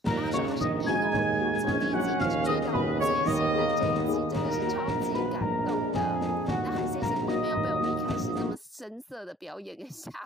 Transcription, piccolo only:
\new Staff \with { instrumentName = "Piccolo" } { \time 2/4 \key ees \minor \tempo 4 = 112 bes''8 des'''8 ees'''8 aes'''8~ | aes'''4. ges'''8 | f'''8 ees'''8 ces'''8 des'''8 | ees'''4. r8 |
bes''4. ces'''8 | bes''4 aes''4 | ges''4 bes''8 ees'''8~ | ees'''4. r8 | }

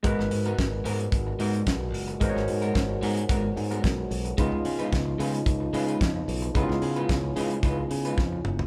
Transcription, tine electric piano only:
\new Staff \with { instrumentName = "Tine electric piano" } { \time 4/4 \key gis \dorian \tempo 4 = 111 <gis fis' ais' b'>1 | <gis fis' ais' bis' cis''>1 | <cis b dis' eis'>1 | <cis b dis' e' eis'>1 | }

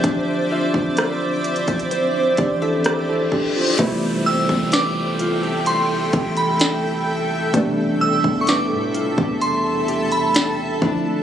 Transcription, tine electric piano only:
<<
  \new Staff \with { instrumentName = "Tine electric piano" } { \time 4/4 \key a \minor \tempo 4 = 64 r2 r8 <d' g'>16 <e' a'>16 <g' c''>16 <e' a'>16 <d' g'>16 <c' f'>16~ | <c' f'>16 r2. r8. | r1 | }
  \new Staff \with { instrumentName = "Tine electric piano" } { \time 4/4 \key a \minor <d f c' g'>2.~ <d f c' g'>8 r8 | <c g a b e'>1 | <b, c g a b d'>2.~ <b, c g a b d'>8 <d f a c' e'>8 | }
>>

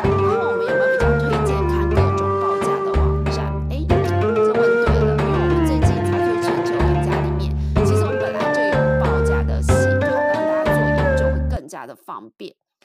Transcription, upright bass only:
\new Staff \with { instrumentName = "Upright bass" } { \clef bass \time 6/8 \tempo 4. = 62 g,8 r4 d,4. | g,8 r4 d,4. | g,8 r4 d,4. | g,8 r4 d,4. |
g,8 r4 d,4. | g,8 r4 d,4. | }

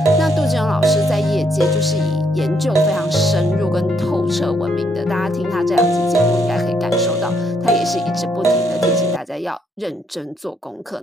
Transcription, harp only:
\new Staff \with { instrumentName = "Harp" } { \clef bass \time 4/4 \key aes \major \tempo 4 = 79 aes,8 ees8 c'8 ees8 ees'8 ees8 c'8 ees8 | aes,8 f8 f'8 f8 aes'8 f8 f'8 f8 | bes,8 f8 bes8 f8 des'8 f8 bes8 f8 | }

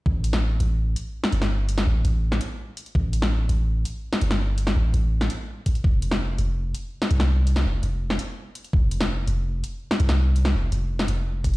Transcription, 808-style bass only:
\new Staff \with { instrumentName = "808-style bass" } { \clef bass \time 4/4 \key g \mixolydian \tempo 4 = 166 a,,4. a,,4 r4 g,,8~ | g,,4 a,,8 a,,4 r4. | a,,4. a,,4 r4 g,,8~ | g,,4 a,,8 a,,4 r4. |
f,,4. f,,4 r4 c,8~ | c,4 f,,8 f,,4 r4. | f,,4. f,,4 r4 c,8~ | c,4 f,,8 f,,4 f,,4 f,,8 | }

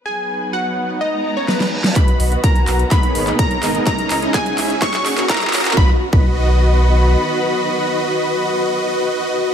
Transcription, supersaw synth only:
\new Staff \with { instrumentName = "Supersaw synth" } { \time 4/4 \key b \major \tempo 4 = 126 r1 | <fis' b' dis''>8 r16 <fis' b' dis''>16 <fis' b' gis''>8 <fis' b' fis''>16 r16 <b dis' gis' ais' fis''>16 <b dis' gis' ais' cis''>8 <b dis' gis' ais' dis''>16 <b dis' gis' ais' cis''>16 r16 <b dis' gis' ais' dis''>16 <b dis' gis' ais' dis''>16 | <cis' dis' e' gis' dis''>8 r16 <cis' dis' e' gis' dis''>16 <cis' dis' e' gis' fis''>8 <cis' dis' e' gis' e''>16 r16 <cis' fis' cis''>16 <cis' fis' gis'>8 <cis' fis' ais'>16 <cis' fis' gis'>16 r16 <cis' fis' ais'>16 <cis' fis' ais'>16 | <fis' b' dis''>16 r8 <fis' b' dis''>2.~ <fis' b' dis''>16~ |
<fis' b' dis''>1 | }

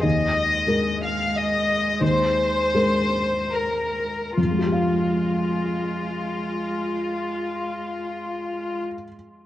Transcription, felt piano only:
\new Staff \with { instrumentName = "Felt piano" } { \time 3/4 \key f \minor \tempo 4 = 70 ees,4 <aes aes' bes'>2 | ees,4 <aes aes' bes'>2 | <f, f aes f' g' f''>2.~ | <f, f aes f' g' f''>2. | }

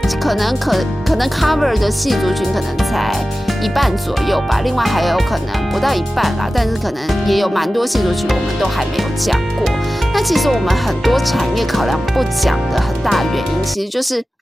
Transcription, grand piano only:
<<
  \new Staff \with { instrumentName = "Grand piano" } { \time 4/4 \key aes \lydian \tempo 4 = 87 <bes ees' g'>8. r16 <bes ees' f'>8. r16 <bes ees' g'>8. r16 <bes ees' g'>8. r16 | <bes d' g'>8. r16 <bes d' g'>8. r16 <bes d' f'>8. r16 <bes d' g''>8. r16 | <aes f' g''>8. r16 <aes f' g''>8. r8 <aes f' g'>8 r8. <aes f'>8 | <c' ees' f' aes'>8. r16 <c' ees' f' aes'>8. r16 <c' ees' f' aes'>8. r16 <c' ees' f' bes'>8. r16 |
<c' d' f' bes'>8. r16 <c' d' f' bes'>8. r16 <c' d' f' bes'>8. r16 <c' d' f' bes'>8. r16 | }
  \new Staff \with { instrumentName = "Grand piano" } { \clef bass \time 4/4 \key aes \lydian g,4. r2 r8 | g,4. r2 r8 | r1 | aes,4. r2 r8 |
bes,4. r2 r8 | }
>>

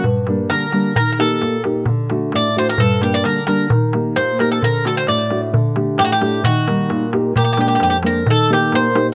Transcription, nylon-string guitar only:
\new Staff \with { instrumentName = "Nylon-string guitar" } { \time 2/4 \tempo 4 = 131 g,8 <g bes d'>8 d8 <g bes d'>8 | ees8 <bes ees' g'>8 bes,8 <bes ees' g'>8 | d8 <a d' fis'>8 a,8 <a d' fis'>8 | g,8 <g bes d'>8 d8 <g bes d'>8 |
ees8 <bes ees' g'>8 bes,8 <bes ees' g'>8 | d8 <a d' fis'>8 a,8 <a d' fis'>8 | d8 <a d' g'>8 a,8 <a d' g'>8 | ees8 <g bes ees'>8 bes,8 <bes ees' g'>8 |
bes,8 <aes bes d'>8 f,8 <aes bes d'>8 | ees8 <bes ees' g'>8 bes,8 <bes ees' g'>8 | }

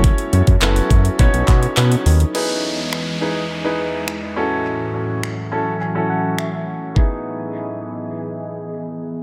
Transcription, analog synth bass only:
\new Staff \with { instrumentName = "Analog synth bass" } { \clef bass \time 4/4 \key e \major \tempo 4 = 104 fis,,8 fis,16 fis,16 fis,,8 fis,8 b,,16 b,,16 b,8 b,8 dis,8 | r1 | r1 | r1 | }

